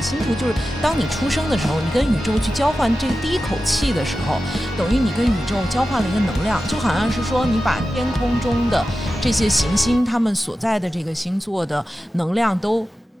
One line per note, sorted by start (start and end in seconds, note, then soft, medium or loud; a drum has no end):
0.00 0.13 F#1 medium
0.00 0.21 A#3 medium
0.00 0.22 C#4 medium
0.00 0.22 F#4 medium
0.00 0.23 A#5 loud
0.05 0.20 F#3 medium
0.19 0.49 F#1 medium
0.19 0.54 F#2 loud
0.19 0.55 C#3 loud
0.19 0.40 F#3 loud
0.19 0.39 A#3 loud
0.19 0.39 C#4 loud
0.19 0.93 G#5 loud
0.19 snare loud
0.19 crash medium
0.23 0.37 F#4 loud
0.38 0.56 F#3 medium
0.38 0.55 A#3 medium
0.38 0.62 C#4 medium
0.38 0.54 F#4 medium
0.56 0.86 F1 medium
0.56 0.91 C#2 loud
0.56 0.92 G#2 loud
0.56 0.76 C#3 loud
0.56 0.74 G#3 loud
0.56 0.73 D#4 loud
0.56 kick loud
0.56 crash loud
0.74 0.93 C#3 medium
0.74 0.94 G#3 medium
0.74 0.94 D#4 medium
0.92 1.22 F1 loud
0.92 1.63 C#2 loud
0.92 1.26 G#2 loud
0.92 1.28 C#3 loud
0.92 1.29 G#3 loud
0.92 1.30 D#4 loud
0.92 2.34 F5 medium
0.92 crash medium
1.28 1.58 F1 medium
1.28 1.64 G#2 medium
1.28 1.65 C#3 medium
1.28 1.65 G#3 medium
1.28 1.66 D#4 medium
1.28 snare soft
1.64 1.95 F1 loud
1.64 2.19 C#2 medium
1.64 2.00 G#2 loud
1.64 1.84 C#3 loud
1.64 1.83 G#3 loud
1.64 1.81 D#4 loud
1.64 snare loud
1.64 crash medium
1.82 2.00 C#3 medium
1.82 2.01 G#3 medium
1.82 2.01 D#4 medium
2.01 2.31 F1 loud
2.01 muted distorted electric guitar stroke soft
2.01 kick loud
2.19 2.57 C#3 medium
2.19 2.55 G#3 medium
2.19 2.53 D#4 medium
2.37 2.67 F1 loud
2.37 kick loud
2.37 crash medium
2.54 2.93 C#3 medium
2.54 2.92 G#3 medium
2.54 2.90 D#4 medium
2.73 3.03 F1 medium
2.91 3.10 C#3 medium
2.91 3.10 G#3 medium
2.91 3.11 D#4 medium
3.09 3.39 F1 loud
3.09 3.64 C#2 loud
3.09 3.43 G#2 loud
3.09 3.29 C#3 loud
3.09 3.27 G#3 loud
3.09 3.25 D#4 loud
3.09 3.47 A#5 loud
3.09 snare loud
3.09 crash medium
3.27 3.44 C#3 medium
3.27 3.45 G#3 medium
3.27 3.46 D#4 medium
3.44 3.75 G#1 loud
3.44 3.79 G#2 medium
3.44 3.65 C#3 medium
3.44 3.63 G#3 medium
3.44 3.62 D#4 medium
3.44 3.82 G#5 loud
3.63 3.81 C#3 medium
3.63 3.80 G#3 medium
3.63 3.79 D#4 medium
3.81 4.11 F#1 loud
3.81 4.53 F#2 loud
3.81 4.54 C#3 loud
3.81 4.17 F#3 loud
3.81 4.18 A#3 loud
3.81 4.20 C#4 loud
3.81 4.20 F#4 loud
3.81 4.78 F#5 loud
3.81 kick loud
3.81 crash medium
4.18 4.47 F#1 medium
4.18 4.54 F#3 medium
4.18 4.55 A#3 medium
4.18 4.56 C#4 medium
4.18 4.56 F#4 medium
4.18 snare soft
4.54 4.83 F#1 loud
4.54 5.08 F#2 medium
4.54 5.09 C#3 loud
4.54 4.74 F#3 loud
4.54 4.74 A#3 loud
4.54 4.73 C#4 loud
4.54 4.71 F#4 loud
4.54 snare loud
4.54 crash medium
4.73 4.90 F#3 medium
4.73 4.90 A#3 medium
4.73 4.92 C#4 medium
4.73 4.91 F#4 medium
4.78 5.27 F5 loud
4.90 5.20 F#1 loud
4.90 muted distorted electric guitar stroke medium
4.90 kick loud
5.09 5.47 F#3 medium
5.09 5.46 A#3 medium
5.09 5.46 C#4 medium
5.09 5.44 F#4 medium
5.27 5.56 F#1 loud
5.27 6.76 F5 loud
5.27 kick loud
5.27 crash medium
5.45 5.83 F#3 medium
5.45 5.82 A#3 medium
5.45 5.81 C#4 medium
5.45 5.80 F#4 medium
5.63 5.92 F#1 loud
5.81 5.98 F#3 medium
5.81 5.99 A#3 medium
5.81 6.00 C#4 medium
5.81 6.00 F#4 medium
5.98 6.28 E1 loud
5.98 6.32 F#2 medium
5.98 6.33 C#3 loud
5.98 6.19 F#3 loud
5.98 6.18 A#3 loud
5.98 6.18 C#4 loud
5.98 6.16 F#4 loud
5.98 snare loud
5.98 crash medium
6.17 6.34 F#3 medium
6.17 6.34 A#3 medium
6.17 6.41 C#4 medium
6.17 6.33 F#4 medium
6.35 6.64 F1 loud
6.35 6.70 C#2 medium
6.35 6.71 G#2 medium
6.35 6.55 C#3 loud
6.35 6.53 G#3 medium
6.35 6.52 D#4 loud
6.35 kick loud
6.35 crash loud
6.53 6.71 C#3 medium
6.53 6.72 G#3 medium
6.53 6.73 D#4 medium
6.71 7.01 F1 loud
6.71 7.42 C#2 loud
6.71 7.06 G#2 loud
6.71 7.07 C#3 loud
6.71 7.08 G#3 loud
6.71 7.09 D#4 loud
6.71 8.84 D#5 medium
6.71 snare medium
7.07 7.37 F1 medium
7.07 7.43 G#2 medium
7.07 7.44 C#3 medium
7.07 7.44 G#3 medium
7.07 7.45 D#4 medium
7.07 snare medium
7.43 7.72 F1 loud
7.43 7.97 C#2 medium
7.43 7.79 G#2 loud
7.43 7.63 C#3 loud
7.43 7.62 G#3 loud
7.43 7.60 D#4 loud
7.43 high tom medium
7.61 7.79 C#3 medium
7.61 7.79 G#3 medium
7.61 7.80 D#4 medium
7.79 8.09 F1 loud
7.79 muted distorted electric guitar stroke soft
7.79 high tom medium
7.97 8.35 C#3 medium
7.97 8.34 G#3 medium
7.97 8.32 D#4 medium
8.15 8.45 F1 loud
8.15 kick loud
8.15 mid tom loud
8.33 8.71 C#3 medium
8.33 8.70 G#3 medium
8.33 8.68 D#4 medium
8.33 mid tom medium
8.51 8.81 F1 medium
8.51 mid tom loud
8.69 8.87 C#3 medium
8.69 8.88 G#3 medium
8.69 8.89 D#4 medium
8.69 mid tom medium
8.87 9.17 F1 loud
8.87 9.41 C#2 loud
8.87 9.22 G#2 loud
8.87 9.07 C#3 medium
8.87 9.06 G#3 loud
8.87 9.04 D#4 loud
8.87 mid tom loud
9.06 9.23 C#3 medium
9.06 9.24 G#3 medium
9.06 9.25 D#4 medium
9.06 floor tom loud
9.23 9.53 C2 loud
9.23 9.57 G#2 medium
9.23 9.43 C#3 medium
9.23 9.42 G#3 medium
9.23 9.40 D#4 medium
9.23 floor tom loud
9.41 9.59 C#3 medium
9.41 9.58 G#3 medium
9.41 9.57 D#4 medium
9.41 floor tom loud
9.59 9.93 C#1 medium
9.59 9.88 C#2 loud
9.59 9.89 G#2 loud
9.59 9.89 C#3 loud
9.59 9.93 C#5 medium
9.59 kick loud
9.59 china medium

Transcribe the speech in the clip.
星图就是当你出生的时候，你跟宇宙去交换这第一口气的时候，等于你跟宇宙交换了一个能量，就好像是说你把天空中的这些行星它们所在的这个星座的能量都。